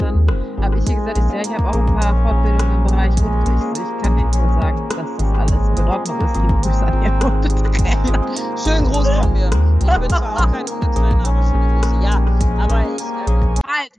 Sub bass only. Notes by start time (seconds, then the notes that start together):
0.15 D#2
0.29 F1
0.58 G#1
1.16 A#1
1.73 A#1
2.31 A#1
3.46 A#1
4.04 A#1
5.19 G#1
5.77 G#1
6.35 G#1
6.93 G#1
8.08 G#1
8.65 G#1
9.52 D#2
9.81 C2
9.96 D#1
10.38 A#1
10.96 A#1
11.54 A#1
12.70 A#1
13.27 A#1